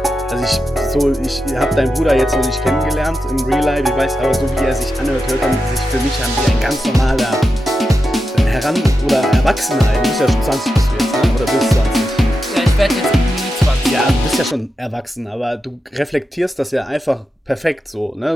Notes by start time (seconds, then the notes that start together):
Already playing: F#1 F#4 A4 C#5
0.04 F#4 A4 C#5 G#5, shaker
0.19 shaker
0.29 shaker
0.42 F#4 A4 C#5 E5, shaker
0.52 E1 E4, shaker
0.67 shaker
0.76 F#4 G#4 D#5 E5, shaker
0.89 B4, shaker
1.00 shaker
1.07 F#5 G#5
1.14 shaker
1.24 shaker
1.38 shaker
1.48 shaker
1.61 F#4 G#4 D#5 E5, shaker
1.71 G#1 G#4, shaker
1.86 shaker
1.95 shaker
2.09 F#4 G#4 B4 D#5, shaker
2.15 F#4 G#4 B4 D#5 B5
2.19 shaker
2.32 F#4 G#4 B4 D#5, shaker
2.43 shaker
2.57 shaker
2.66 F#1 F#4 A4 C#5 E5, riser, shaker
2.81 shaker
2.91 shaker
3.05 shaker
3.14 C#5, shaker
3.28 shaker
3.38 shaker
3.42 A4
3.52 F#4 A4 C#5 F#5, shaker
3.62 shaker
3.76 shaker
3.85 F#4 A4 C#5 G#5, shaker
4.00 shaker
4.10 shaker
4.23 F#4 A4 C#5 E5, shaker
4.33 E1 E4, shaker
4.47 shaker
4.55 F#4 G#4 B4 D#5 E5, shaker
4.71 shaker
4.81 shaker
4.87 F#5 G#5
4.95 shaker
5.05 shaker
5.19 shaker
5.29 shaker
5.42 F#4 G#4 D#5 E5, shaker
5.52 G#1 G#4, shaker
5.66 shaker
5.76 shaker
5.90 D#5, shaker
5.96 B5
6.00 shaker
6.14 shaker
6.24 shaker
6.37 F#4 G#4 B4 G#5, shaker
6.47 E4 F#4 A4 C#5, kick, snare, closed hi-hat, tambourine, riser
6.61 tambourine
6.71 closed hi-hat, open hi-hat, tambourine
6.85 snare, closed hi-hat, tambourine
6.92 A5, kick, snare, closed hi-hat, tambourine
7.04 C#5
7.09 closed hi-hat
7.18 snare, closed hi-hat, open hi-hat, tambourine
7.32 E4 F#4 A4 D#5, snare, closed hi-hat, tambourine
7.42 kick, snare, closed hi-hat, tambourine
7.56 closed hi-hat, tambourine
7.66 E4 F#4 A4 E5, snare, closed hi-hat, open hi-hat, tambourine
7.80 snare, closed hi-hat, tambourine
7.89 kick, snare, closed hi-hat, tambourine
8.04 E4 F#4 A4 C#5, closed hi-hat
8.13 E4, snare, closed hi-hat, open hi-hat, tambourine
8.28 closed hi-hat, tambourine
8.33 F#5
8.37 E4 F#4 G#4 C#5, kick, snare, closed hi-hat, tambourine
8.52 tambourine
8.62 closed hi-hat, open hi-hat, tambourine
8.68 B4 G#5
8.75 snare, closed hi-hat, tambourine
8.85 kick, snare, closed hi-hat, tambourine
8.99 closed hi-hat
9.09 snare, closed hi-hat, open hi-hat, tambourine
9.23 E4 F#4 G#4 E5, closed hi-hat, tambourine
9.33 G#4, kick, snare, closed hi-hat, tambourine
9.46 closed hi-hat, tambourine
9.56 D#5, closed hi-hat, open hi-hat, tambourine
9.71 F#4 G#4 B4 D#5, closed hi-hat, open hi-hat, tambourine
9.77 F#4 G#4 B4 D#5 B5, kick, closed hi-hat, tambourine
9.81 snare
9.94 F#4 G#4 B4 D#5, closed hi-hat
10.04 snare, open hi-hat, tambourine
10.18 closed hi-hat, tambourine
10.27 E4 F#4 A4 C#5, kick, snare, closed hi-hat, tambourine
10.42 tambourine
10.50 C#5, closed hi-hat, open hi-hat, tambourine
10.65 snare, closed hi-hat, tambourine
10.75 kick, snare, closed hi-hat, tambourine
10.90 closed hi-hat
10.99 snare, closed hi-hat, open hi-hat, tambourine
11.04 A5
11.14 E4 F#4 A4 D#5, snare, closed hi-hat, tambourine
11.23 kick, snare, closed hi-hat, tambourine
11.37 closed hi-hat, tambourine
11.47 E4 F#4 A4 E5, snare, closed hi-hat, open hi-hat, tambourine
11.61 snare, closed hi-hat, tambourine
11.71 kick, snare, closed hi-hat, tambourine
11.85 E4 F#4 A4 C#5, closed hi-hat
11.95 E4, snare, closed hi-hat, open hi-hat, tambourine
12.05 B4, closed hi-hat, tambourine
12.09 closed hi-hat
12.18 E4 F#4 G#4 C#5, kick, snare, closed hi-hat, tambourine
12.32 tambourine
12.42 closed hi-hat, open hi-hat, tambourine
12.50 F#5 G#5
12.56 snare, closed hi-hat, tambourine
12.66 kick, snare, closed hi-hat, tambourine
12.80 closed hi-hat
12.90 snare, closed hi-hat, open hi-hat, tambourine
13.04 E4 F#4 G#4 E5, closed hi-hat, tambourine
13.13 G#4, kick, snare, closed hi-hat, tambourine
13.28 closed hi-hat, tambourine
13.37 closed hi-hat, open hi-hat, tambourine
13.51 closed hi-hat, open hi-hat, tambourine
13.57 D#5 B5
13.62 kick, snare, closed hi-hat, tambourine
13.75 closed hi-hat
13.85 snare, open hi-hat, tambourine
13.99 F#4 G#4 B4 G#5, closed hi-hat, tambourine
14.08 E4 F#4 A4 C#5, kick, snare, closed hi-hat, tambourine, shaker
14.24 tambourine, shaker
14.33 snare, closed hi-hat, open hi-hat, tambourine, shaker
14.47 closed hi-hat, tambourine, shaker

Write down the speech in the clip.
Also ich, so, ich habe deinen Bruder jetzt noch nicht kennengelernt im Real Life, ich weiß aber, so wie er sich anhört, hört er sich für mich an wie ein ganz normaler Heran- oder Erwachsener. Du bist ja 20 bist du jetzt, ne? Oder bist 20? Ja, ich werde jetzt im Juli 20. Ja, du bist ja schon erwachsen, aber du reflektierst das ja einfach perfekt so, ne?